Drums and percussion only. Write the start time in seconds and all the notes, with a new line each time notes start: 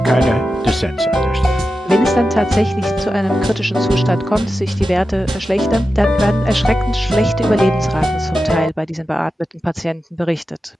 0.05 snare
0.20 brush sweep, snare
0.67 snare, hi-hat pedal
1.13 brush sweep, snare
1.43 kick, ride
1.58 hi-hat pedal
1.89 snare
2.05 brush sweep, snare
2.51 snare, hi-hat pedal
2.82 snare
2.97 brush sweep, snare
3.43 snare, hi-hat pedal
3.74 snare
3.90 brush sweep, snare
4.36 snare, hi-hat pedal
4.67 snare
4.82 brush sweep, snare
5.27 snare, hi-hat pedal
5.43 snare
5.58 snare
5.72 brush sweep, snare
6.18 snare, hi-hat pedal
6.50 snare
6.65 brush sweep, snare
7.11 snare, hi-hat pedal
7.42 snare
7.57 brush sweep, snare
8.02 snare, hi-hat pedal
8.34 snare
8.49 brush sweep, snare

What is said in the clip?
Keine Dissens an der Stelle. Wenn es dann tatsächlich zu einem kritischen Zustand kommt, sich die Werte verschlechtern, dann werden erschreckend schlechte Überlebensraten zum Teil bei diesen beatmeten Patienten berichtet.